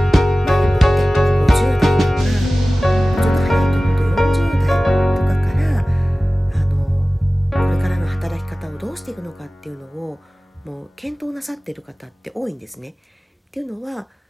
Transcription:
0.00 0.14 F#4 loud
0.00 0.15 G#4 loud
0.00 0.16 A#4 loud
0.13 0.42 F#1 medium
0.13 0.42 F#4 medium
0.13 0.42 G#4 medium
0.13 0.43 A#4 medium
0.13 kick loud
0.13 snare loud
0.13 ride medium
0.47 0.76 F#1 loud
0.47 0.75 F#4 medium
0.47 0.76 G#4 medium
0.47 0.76 C#5 loud
0.47 ride medium
0.64 floor tom medium
0.81 1.09 F#1 medium
0.81 1.09 F#4 loud
0.81 1.10 G#4 loud
0.81 1.10 C#5 loud
0.81 kick loud
0.81 ride medium
0.98 snare soft
1.15 1.44 F#1 loud
1.15 1.43 F#4 medium
1.15 1.43 G#4 medium
1.15 1.44 C#5 medium
1.15 ride medium
1.48 1.77 F#1 medium
1.48 1.77 F#4 medium
1.48 1.77 G#4 medium
1.48 1.77 A#4 medium
1.48 kick loud
1.48 snare medium
1.82 2.10 F#1 loud
1.82 2.10 F#4 medium
1.82 2.10 G#4 medium
1.82 2.11 A#4 medium
1.82 snare medium
1.99 snare medium
2.16 2.44 F#1 medium
2.16 downlifter medium
2.51 2.78 F#1 medium
2.83 3.12 F#1 medium
2.83 3.48 F#4 medium
2.83 3.47 C#5 medium
3.17 3.45 F1 medium
3.17 4.84 F#3 medium
3.17 4.85 A#3 soft
3.17 3.50 C#4 medium
3.50 3.79 F#1 medium
3.50 4.15 C#4 medium
3.50 4.16 A#4 medium
3.85 4.12 F#1 medium
4.17 4.46 F#1 medium
4.17 4.66 C#4 medium
4.17 4.70 A#4 medium
4.53 4.80 F#1 medium
4.68 4.76 F4 medium
4.68 4.73 C#5 medium
4.85 5.14 F#1 medium
4.85 7.52 F#3 soft
4.85 7.52 A#3 soft
4.85 7.51 C#4 soft
4.85 6.85 F#4 medium
4.85 6.84 C#5 medium
5.21 5.48 F#1 medium
5.54 5.81 F#1 medium
5.87 6.15 F1 medium
6.20 6.48 F#1 medium
6.55 6.82 F#1 medium
6.88 7.16 F#1 medium
7.21 7.49 F#1 medium
7.52 11.71 F#1 medium
7.52 11.71 F#2 medium
7.52 11.70 C#4 medium
7.52 11.71 F#4 soft
7.59 11.73 A#4 medium

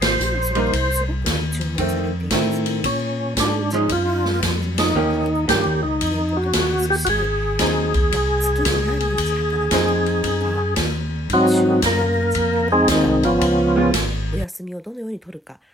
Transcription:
0.00 0.18 G#1 medium
0.00 1.04 C5 medium
0.00 snare medium
0.00 ride medium
0.19 0.71 A#1 medium
0.19 hi-hat pedal medium
0.55 0.71 G3 medium
0.55 0.72 A#3 medium
0.55 0.72 D#4 medium
0.55 ride soft
0.73 1.24 C2 medium
0.73 kick soft
0.73 ride medium
1.26 1.77 D#2 medium
1.26 kick soft
1.26 snare medium
1.26 hi-hat pedal medium
1.26 ride medium
1.61 ride soft
1.78 2.30 F2 medium
1.78 2.10 D#3 soft
1.78 2.11 A3 soft
1.78 2.11 C4 medium
1.78 kick soft
1.78 ride medium
2.31 2.82 A2 medium
2.31 2.85 D#3 medium
2.31 2.85 A3 medium
2.31 2.85 C4 medium
2.31 kick soft
2.31 snare medium
2.31 hi-hat pedal medium
2.31 ride medium
2.66 ride soft
2.84 3.35 A#2 medium
2.84 3.34 C#4 medium
2.84 kick soft
2.84 ride medium
3.37 3.88 G#2 medium
3.37 3.71 D4 medium
3.37 kick soft
3.37 snare medium
3.37 hi-hat pedal medium
3.37 ride medium
3.73 3.88 F3 medium
3.73 3.89 G#3 medium
3.73 3.89 C#4 medium
3.73 3.92 D#4 medium
3.89 4.41 F#2 medium
3.89 4.40 F4 medium
3.89 kick soft
3.89 ride medium
4.25 snare soft
4.42 4.94 F2 medium
4.42 kick soft
4.42 snare medium
4.42 hi-hat pedal medium
4.42 ride medium
4.78 5.45 D#4 medium
4.78 snare medium
4.78 ride medium
4.95 5.47 D#2 medium
4.95 5.27 D#3 medium
4.95 5.27 A#3 medium
4.95 5.28 C#4 medium
4.95 5.28 G4 medium
5.48 5.66 G2 medium
5.48 5.80 D#3 medium
5.48 5.80 A#3 medium
5.48 5.80 C#4 medium
5.48 5.80 G4 medium
5.48 5.81 G4 medium
5.48 kick soft
5.48 snare medium
5.48 hi-hat pedal medium
5.48 ride medium
5.66 5.84 D#2 soft
5.83 6.00 C#2 medium
5.83 6.38 D#4 medium
6.01 6.53 F2 medium
6.01 kick soft
6.01 ride medium
6.37 6.86 F#4 medium
6.53 7.05 D#2 medium
6.53 kick soft
6.53 snare medium
6.53 hi-hat pedal soft
6.53 ride medium
6.90 6.96 G4 medium
7.05 7.58 G#1 medium
7.05 7.08 F#4 medium
7.05 kick soft
7.05 ride medium
7.10 10.74 G#4 medium
7.59 8.11 D#2 medium
7.59 7.91 F#3 medium
7.59 7.92 C4 medium
7.59 7.92 D#4 medium
7.59 kick soft
7.59 snare medium
7.59 hi-hat pedal medium
7.59 ride medium
7.94 kick soft
7.94 ride soft
8.12 8.64 C2 medium
8.12 kick soft
8.12 ride medium
8.65 9.17 C#2 medium
8.65 kick soft
8.65 snare medium
8.65 hi-hat pedal medium
8.65 ride medium
9.00 ride soft
9.18 9.70 D#2 medium
9.18 kick soft
9.18 ride medium
9.71 10.23 F2 medium
9.71 10.53 C4 medium
9.71 10.53 D#4 medium
9.71 kick soft
9.71 snare medium
9.71 hi-hat pedal medium
9.71 ride medium
10.06 ride soft
10.24 10.75 F#2 medium
10.24 kick soft
10.24 ride medium
10.76 11.28 D#2 medium
10.76 kick soft
10.76 snare medium
10.76 hi-hat pedal medium
10.76 ride medium
11.30 11.81 G#2 medium
11.30 11.81 F#3 medium
11.30 11.81 C4 medium
11.30 11.81 D#4 medium
11.30 11.81 F#4 medium
11.30 kick soft
11.30 ride medium
11.82 12.34 F#2 medium
11.82 12.68 A#3 medium
11.82 12.68 A#4 medium
11.82 kick soft
11.82 snare medium
11.82 hi-hat pedal medium
11.82 ride medium
12.35 12.87 F2 medium
12.35 kick soft
12.35 ride medium
12.72 12.89 G#3 medium
12.72 12.89 C4 medium
12.72 12.89 D#4 medium
12.72 12.89 G#4 medium
12.88 13.05 D#2 medium
12.88 13.24 D#4 medium
12.88 kick soft
12.88 snare medium
12.88 hi-hat pedal medium
12.88 ride medium
12.92 13.24 D#3 medium
12.92 13.24 G#3 soft
12.92 13.24 C4 medium
13.05 13.23 C2 medium
13.23 13.40 G#1 medium
13.23 13.91 F3 medium
13.23 13.91 B3 medium
13.23 13.91 C#4 medium
13.23 13.91 F4 medium
13.23 ride soft
13.41 13.92 C#2 medium
13.41 kick soft
13.41 ride medium
13.76 13.92 G#3 medium
13.76 13.93 B3 medium
13.76 13.93 F4 medium
13.94 14.44 G#1 medium
13.94 kick soft
13.94 snare medium
13.94 hi-hat pedal medium
13.94 ride medium

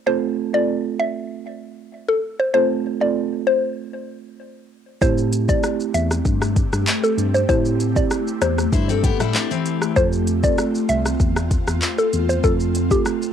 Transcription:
0.06 0.29 A3 loud
0.06 0.29 C4 medium
0.06 0.29 F4 medium
0.06 0.29 A4 loud
0.06 0.18 C5 loud
0.54 0.75 A3 medium
0.54 0.75 C4 medium
0.54 0.75 F4 medium
0.54 0.75 A4 medium
0.54 0.75 D5 medium
0.99 1.21 E5 medium
2.09 2.19 A4 medium
2.40 2.50 C5 medium
2.54 2.76 A3 loud
2.54 2.76 C4 medium
2.54 2.76 F4 medium
2.54 2.77 A4 loud
2.54 2.65 C5 loud
3.01 3.23 A3 medium
3.01 3.23 C4 medium
3.01 3.23 F4 medium
3.01 3.23 A4 medium
3.01 3.23 D5 medium
3.47 3.68 C5 medium
5.01 5.49 A2 loud
5.01 5.24 A3 loud
5.01 13.32 A3 medium
5.01 5.24 C4 medium
5.01 9.92 C4 medium
5.01 5.24 E4 medium
5.01 9.92 G4 medium
5.01 5.24 G4 loud
5.01 5.13 C5 loud
5.01 kick loud
5.01 shaker medium
5.18 shaker medium
5.33 closed hi-hat medium
5.33 shaker medium
5.49 5.70 A3 medium
5.49 5.70 C4 medium
5.49 5.70 E4 medium
5.49 5.70 G4 medium
5.49 5.70 D5 medium
5.49 kick medium
5.49 shaker medium
5.63 cross-stick loud
5.63 shaker medium
5.80 shaker medium
5.94 6.18 E2 loud
5.94 6.15 E5 medium
5.94 closed hi-hat medium
5.94 shaker medium
6.11 cross-stick medium
6.11 shaker medium
6.25 6.62 G2 medium
6.25 kick loud
6.25 shaker medium
6.42 cross-stick loud
6.42 shaker medium
6.56 kick loud
6.56 closed hi-hat medium
6.56 shaker medium
6.73 6.84 G2 medium
6.73 cross-stick medium
6.73 shaker medium
6.87 clap loud
6.87 shaker medium
7.04 7.13 A4 medium
7.04 shaker medium
7.18 7.42 G2 loud
7.18 closed hi-hat medium
7.18 shaker medium
7.34 7.44 C5 medium
7.34 shaker medium
7.49 7.97 A2 loud
7.49 7.71 A3 medium
7.49 7.71 C4 medium
7.49 7.71 E4 medium
7.49 7.71 G4 loud
7.49 7.60 C5 loud
7.49 kick loud
7.49 shaker medium
7.65 shaker medium
7.80 closed hi-hat medium
7.80 shaker medium
7.96 8.17 A3 medium
7.96 8.17 C4 medium
7.96 8.18 E4 medium
7.96 8.18 G4 medium
7.96 8.17 D5 medium
7.96 kick medium
7.96 shaker medium
8.11 cross-stick loud
8.11 shaker medium
8.27 shaker medium
8.42 8.66 E2 medium
8.42 8.63 C5 medium
8.42 cross-stick loud
8.42 closed hi-hat medium
8.42 shaker medium
8.58 cross-stick medium
8.58 shaker medium
8.73 9.09 G2 loud
8.73 8.89 E4 medium
8.73 8.88 C5 medium
8.73 kick loud
8.73 shaker medium
8.89 9.03 C4 medium
8.89 9.03 A4 medium
8.89 shaker medium
9.04 9.20 B3 medium
9.04 9.19 G4 medium
9.04 kick medium
9.04 closed hi-hat medium
9.04 shaker medium
9.20 9.31 A2 loud
9.20 9.34 G3 medium
9.20 9.34 E4 medium
9.20 cross-stick medium
9.20 shaker medium
9.35 9.50 D4 medium
9.35 clap loud
9.35 shaker medium
9.51 9.94 E3 medium
9.51 9.94 C4 medium
9.51 shaker medium
9.66 closed hi-hat medium
9.66 shaker medium
9.82 cross-stick loud
9.82 shaker medium
9.96 10.44 F2 loud
9.96 10.19 A3 loud
9.96 10.19 C4 medium
9.96 13.32 C4 medium
9.96 13.32 F4 loud
9.96 10.19 F4 medium
9.96 10.19 A4 loud
9.96 10.08 C5 loud
9.96 kick loud
9.96 shaker medium
10.13 shaker medium
10.27 closed hi-hat medium
10.27 shaker medium
10.43 10.65 A3 medium
10.43 10.65 C4 medium
10.43 10.65 F4 medium
10.43 10.65 A4 medium
10.43 10.65 D5 medium
10.43 kick medium
10.43 shaker medium
10.58 cross-stick loud
10.58 shaker medium
10.75 shaker medium
10.89 11.13 C2 loud
10.89 11.10 E5 medium
10.89 closed hi-hat medium
10.89 shaker medium
11.06 cross-stick medium
11.06 shaker medium
11.20 11.56 E2 loud
11.20 kick loud
11.20 shaker medium
11.36 cross-stick loud
11.36 shaker medium
11.51 kick medium
11.51 closed hi-hat medium
11.51 shaker medium
11.67 11.79 E2 medium
11.67 cross-stick loud
11.67 shaker medium
11.82 clap loud
11.82 shaker medium
11.98 12.08 A4 medium
11.98 shaker medium
12.13 12.37 E2 loud
12.13 closed hi-hat medium
12.13 shaker medium
12.29 12.39 C5 medium
12.29 shaker medium
12.44 12.91 F2 loud
12.44 12.66 A3 medium
12.44 12.66 C4 medium
12.44 12.66 F4 medium
12.44 12.55 A4 loud
12.44 12.66 A4 loud
12.44 kick loud
12.44 shaker medium
12.60 shaker medium
12.75 closed hi-hat medium
12.75 shaker medium
12.91 13.12 A3 medium
12.91 13.12 C4 medium
12.91 13.12 F4 medium
12.91 13.12 G4 medium
12.91 13.13 A4 medium
12.91 kick medium
12.91 shaker medium
13.06 cross-stick loud
13.06 shaker medium
13.22 shaker medium

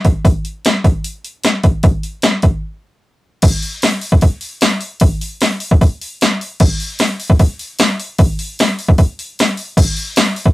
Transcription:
0.05 kick medium
0.05 open hi-hat medium
0.25 kick loud
0.25 open hi-hat medium
0.45 open hi-hat medium
0.65 snare loud
0.65 open hi-hat medium
0.84 kick medium
0.84 open hi-hat medium
1.04 open hi-hat medium
1.25 open hi-hat medium
1.44 snare loud
1.44 open hi-hat medium
1.63 kick medium
1.63 open hi-hat medium
1.83 kick loud
1.83 open hi-hat medium
2.03 open hi-hat medium
2.22 snare loud
2.22 open hi-hat medium
2.42 kick medium
2.42 open hi-hat medium
3.42 kick loud
3.42 open hi-hat medium
3.42 crash loud
3.62 open hi-hat medium
3.82 snare loud
3.82 open hi-hat medium
4.01 open hi-hat medium
4.12 kick medium
4.21 kick medium
4.21 open hi-hat medium
4.41 open hi-hat medium
4.61 snare loud
4.61 open hi-hat medium
4.81 open hi-hat medium
5.00 kick loud
5.00 open hi-hat medium
5.21 open hi-hat medium
5.41 snare loud
5.41 open hi-hat medium
5.60 open hi-hat medium
5.71 kick loud
5.81 kick medium
5.81 open hi-hat medium
6.01 open hi-hat medium
6.21 snare loud
6.21 open hi-hat medium
6.41 open hi-hat medium
6.60 kick loud
6.60 crash loud
6.80 open hi-hat medium
6.99 snare loud
6.99 open hi-hat medium
7.20 open hi-hat medium
7.30 kick loud
7.39 kick loud
7.39 open hi-hat medium
7.59 open hi-hat medium
7.79 snare loud
7.79 open hi-hat medium
8.00 open hi-hat medium
8.18 kick loud
8.18 open hi-hat medium
8.39 open hi-hat medium
8.59 snare loud
8.59 open hi-hat medium
8.79 open hi-hat medium
8.89 kick loud
8.98 kick medium
8.98 open hi-hat medium
9.19 open hi-hat medium
9.39 snare loud
9.39 open hi-hat medium
9.57 open hi-hat medium
9.77 kick loud
9.77 open hi-hat medium
9.77 crash loud
9.97 open hi-hat medium
10.16 snare loud
10.16 open hi-hat medium
10.36 open hi-hat medium
10.46 kick medium

